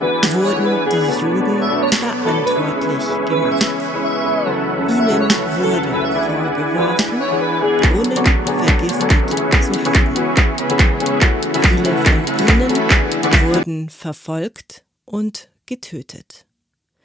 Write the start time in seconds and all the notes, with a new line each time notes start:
Already playing: E3 B3 D4 E4 G#4 B4 D5 F#5 G#5
0.01 E3 B3 D4 F#4 B4
0.22 E3 B3 D4 G#4, snare
0.44 C#5
0.55 E3 B3 D4 G#4
0.65 B4
0.77 B4
0.85 E3 B3 D4 G#4
1.06 F#3 A3 B3 D4 F#4 A4 B4 C#5 D5 A5
1.39 A3 D4 F#4 B4
1.61 E5
1.70 A3 D4 F#4 A4
1.82 C#5
1.91 A3 D4 F#4 B4 C#5, snare
2.24 A3 D4 F#4 A4 B4
2.46 B4
2.54 E3 G#3 C#4 E4 G#4 B4 E5 C#6
2.76 G#3 C#4 E4 B4
3.08 G#3 C#4 E4 B4
3.30 B4
3.39 G#3 C#4 E4 G#4 B4
3.51 E5
3.60 G#3 C#4 E4 B4 E5, snare
3.93 G#3 C#4 E4 B4
4.03 E5
4.23 G#3 C#4 E4 B4
4.44 C#2 C#3 E3 F#3 A3 C#4 E4 F#4 A4 B4 E5 F#5
4.77 C#3 F#3 C#4 E4 A4
4.99 E5
5.08 C#3 F#3 C#4 E4 F#4
5.20 C#5
5.29 C#3 F#3 C#4 E4 A4 C#5, snare
5.62 C#3 F#3 C#4 E4 A4
5.92 C#3 F#3 C#4 E4 A4 B4
6.05 E5
6.13 E3 B3 D4 E4 G#4 B4 D5 E5 F#5 G#5
6.46 E3 B3 D4 G#4
6.77 E3 B3 D4 F#4 B4
6.98 E3 B3 D4 G#4, snare
7.20 C#5
7.31 E3 B3 D4 G#4
7.41 B4
7.53 B4
7.61 E3 B3 D4 G#4
7.82 B1 D3 F#3 A3 B3 D4 F#4 A4 C#5 D5 A5, kick, clap, closed hi-hat
8.04 closed hi-hat
8.15 F#3 B3 D4 F#4 A4 C#5 D5 C#6, closed hi-hat
8.26 kick, clap, closed hi-hat
8.37 B3 F#4 C#5 D5 A5
8.46 F#3 B3 D4 G#4, closed hi-hat
8.67 F#3 B3 D4 A4, kick, clap, closed hi-hat
8.89 B3 F#4 C#5 D5 G#5, closed hi-hat
9.00 F#3 B3 D4 A4, closed hi-hat
9.10 kick, clap, closed hi-hat
9.22 C#4 G#4 B4 E5 C#6
9.30 C#2 C#3 E3 G#3 B3 C#4 E4 G#4, closed hi-hat
9.37 closed hi-hat
9.51 E3 B3 C#4 G#4 E5 C#6, kick, clap, closed hi-hat
9.74 closed hi-hat
9.84 E3 B3 C#4 G#4 B4 E5 C#6, closed hi-hat
9.95 kick, clap, closed hi-hat
10.06 C#4 G#4 B4 E5 C#6
10.15 E3 B3 C#4 F#4, closed hi-hat
10.36 E3 B3 C#4 G#4, kick, clap, closed hi-hat
10.58 C#4 G#4 B4 E5 B5, closed hi-hat
10.69 E3 B3 C#4 G#4, closed hi-hat
10.79 kick, clap, closed hi-hat
10.91 C#4 G#4 B4 E5 C#6
10.99 E3 B3 C#4 G#4, closed hi-hat
11.06 closed hi-hat
11.20 C#2 E3 F#3 A3 C#4 E4 F#4 A4 B4 E5 F#5, kick, clap, closed hi-hat
11.43 closed hi-hat
11.53 E3 A3 C#4 F#4 A4 B4 E5 B5, closed hi-hat
11.64 kick, clap, closed hi-hat
11.75 C#4 A4 B4 E5 F#5
11.84 E3 A3 C#4 E4, closed hi-hat
12.05 E3 A3 C#4 F#4, kick, clap, closed hi-hat
12.27 C#4 A4 B4 E5 F#5, closed hi-hat
12.38 E3 A3 C#4 F#4, closed hi-hat
12.48 kick, clap, closed hi-hat
12.60 C#4 A4 B4 E5 B5
12.68 E3 A3 C#4 F#4, closed hi-hat
12.75 closed hi-hat
12.89 E2 D3 E3 G#3 B3 D4 E4 G#4, kick, clap, closed hi-hat
13.12 closed hi-hat
13.22 E3 B3 D4 E4 G#4 B4 D5 F#5 C#6, closed hi-hat
13.33 kick, clap, closed hi-hat
13.44 E4 B4 D5 F#5 G#5
13.53 E3 B3 D4 F#4, closed hi-hat